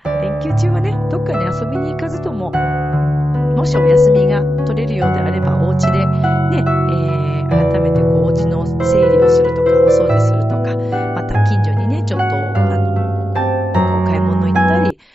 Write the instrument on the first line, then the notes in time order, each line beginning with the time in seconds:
harp
0.05 D2 D5
0.49 A2
0.92 B3
1.33 D4 E5
1.75 F#4
2.14 D4
2.53 D2 F#5
2.93 D3
3.34 B3
3.73 C#4 B4
4.15 F#4
4.58 C#4
5.01 F#2 F#5
5.42 C#3
5.83 A3 E5
6.23 E4 F#5
6.66 F#4 E5
7.08 E4
7.51 E2 D5
7.95 B2
8.38 G#3
8.80 E4 C5
9.02 B4
9.21 F#4 A4
9.44 B4
9.66 E4 C5
9.88 D5
10.09 A2 E5
10.50 B3
10.92 D4 G4 F#5
11.34 G#2 G#5
11.76 A#3
12.13 C#4 F#4
12.19 F#5
12.55 G2 F5
12.96 A3
13.35 C4 G4 A5
13.74 F#2 A#5
14.15 G#3
14.55 B3 E4 G#5